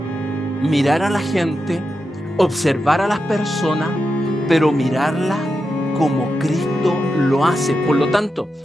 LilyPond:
<<
  \new Staff \with { instrumentName = "Cello" } { \time 3/4 \key des \major \tempo 4 = 67 aes'8 aes'8 aes'8 aes'8 f'4 | aes'4 f'4 ees'4 | des'4 ges'4 ges'4 | }
  \new Staff \with { instrumentName = "Cello" } { \time 3/4 \key des \major c'2 r4 | aes2 bes8 aes8~ | aes4 ges4 bes8 bes8 | }
  \new Staff \with { instrumentName = "Cello" } { \clef bass \time 3/4 \key des \major ees8 ees8 ees8 ees8 ees8 ees8 | f4 aes8 ees8 f4 | ges4 aes8 ges8 ees4 | }
  \new Staff \with { instrumentName = "Cello" } { \clef bass \time 3/4 \key des \major aes,4 aes,4 aes,4 | des2. | des2. | }
>>